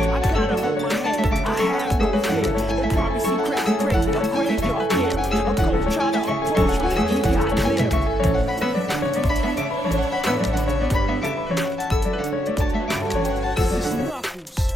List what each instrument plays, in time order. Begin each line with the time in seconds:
Already playing: marimba C#4, string section F#4 C#5, grand piano C#5
0.08 marimba C#5, violin F#5
0.21 grand piano F#5, violin A5
0.35 cello A3, grand piano A4, marimba C#5, violin E6
0.50 cello F#3, marimba A4, grand piano D5
0.63 cello D3, marimba D4, violin F#5
0.77 cello C#3, grand piano C#5
0.91 cello A3, grand piano D5
1.04 marimba D4, grand piano A5, violin A5
1.18 cello A3, violin E5
1.31 cello C#3, grand piano E5, violin D6
1.45 cello A3, marimba A4, grand piano A5
1.59 cello F#3, marimba C#4, string section E4 A4, grand piano A4, violin C#6
1.73 marimba C#5, violin F#5
1.87 grand piano F#5, violin G#5
2.00 cello A3, grand piano G#4, marimba C#5, violin E6
2.14 cello G#3, marimba A4, grand piano C#5
2.28 cello E3, marimba E4, violin F#5
2.41 cello C#3, grand piano A4
2.55 cello A3, grand piano C#5
2.69 marimba E4, grand piano G#5, violin G#5
2.83 cello A3, violin E5
2.96 cello C#3, grand piano E5, violin C#6
3.10 marimba A4, grand piano G#5
3.24 cello F#3, marimba C#4, grand piano A4, violin C#6
3.38 marimba C#5, violin F#5
3.52 grand piano F#5, violin G#5
3.65 cello A3, grand piano G#4, marimba C#5, violin E6
3.80 cello G#3, marimba A4, grand piano C#5
3.93 cello E3, marimba E4, violin F#5
4.07 cello C#3, grand piano A4
4.20 cello A3, grand piano C#5
4.34 marimba E4, grand piano G#5, violin G#5
4.49 cello A3, violin E5
4.62 cello C#3, grand piano E5, violin C#6
4.76 marimba A4, grand piano G#5
4.89 cello F#3, string section C#4 G#4, marimba C#4, grand piano A4, violin C#6
5.04 marimba C#5, violin F#5
5.17 grand piano F#5, violin G#5
5.31 cello A3, grand piano G#4, marimba C#5, violin E6
5.45 cello G#3, marimba A4, grand piano C#5
5.58 cello E3, marimba E4, violin F#5
5.73 cello C#3, grand piano A4
5.86 cello A3, grand piano C#5
6.00 marimba E4, violin G#5, grand piano G#5
6.13 cello A3, violin E5
6.27 cello C#3, grand piano E5, violin C#6
6.42 marimba A4, grand piano G#5
6.55 cello F#3, marimba C#4, grand piano A4, violin C#6
6.68 marimba C#5, violin F#5
6.82 grand piano F#5, violin G#5
6.96 cello A3, grand piano G#4, marimba C#5, violin E6
7.10 cello G#3, marimba A4, grand piano C#5
7.24 cello E3, marimba E4, violin F#5
7.37 cello C#3, grand piano A4
7.51 cello A3, grand piano C#5
7.65 marimba E4, violin G#5, grand piano G#5
7.78 cello A3, violin E5
7.92 cello C#3, grand piano E5, violin C#6
8.06 marimba A4, grand piano G#5
8.20 cello E3, marimba C#4, string section D4 C#5, grand piano C#5
8.34 marimba C#5, violin F#5
8.47 grand piano F#5, violin B5
8.61 cello B3, grand piano B4, marimba C#5, violin E6
8.74 cello F#3, marimba B4, grand piano D5
8.88 cello D3, marimba D4, violin F#5
9.02 cello C#3, grand piano C#5
9.16 cello B3, grand piano D5
9.29 marimba D4, violin B5, grand piano B5
9.43 cello B3, violin E5
9.57 cello C#3, grand piano E5, violin D6
9.70 marimba B4, grand piano B5
9.85 cello E3, marimba C#4, grand piano C#5
9.98 marimba C#5, violin F#5
10.12 grand piano F#5, violin B5
10.26 cello B3, grand piano B4, marimba C#5, violin E6
10.39 cello F#3, marimba B4, grand piano D5
10.53 cello D3, marimba D4, violin F#5
10.67 cello C#3, grand piano C#5
10.81 cello B3, grand piano D5
10.94 marimba D4, violin B5, grand piano B5
11.08 cello B3, violin E5
11.22 cello C#3, grand piano E5, violin D6
11.36 marimba B4, grand piano B5
11.49 cello E3, marimba C#4, string section F#4 C#5, grand piano C#5
11.64 marimba C#5, violin F#5
11.78 grand piano F#5, violin A5
11.91 grand piano A4, violin E6
12.05 cello F#3, marimba A4, grand piano D5
12.19 cello D3, marimba D4, violin F#5
12.33 cello C#3, grand piano C#5
12.46 cello A3, grand piano D5
12.60 marimba D4, grand piano A5, violin A5
12.74 cello A3, violin E5
12.88 cello C#3, grand piano E5, violin D6
13.01 marimba A4, grand piano A5
13.15 cello E3, marimba C#4, grand piano C#5
13.29 marimba C#5, violin F#5
13.43 grand piano F#5, violin A5
13.56 grand piano A4, violin E6
13.70 cello F#3, marimba A4, grand piano D5
13.83 cello D3, marimba D4, violin F#5
13.98 cello C#3, grand piano C#5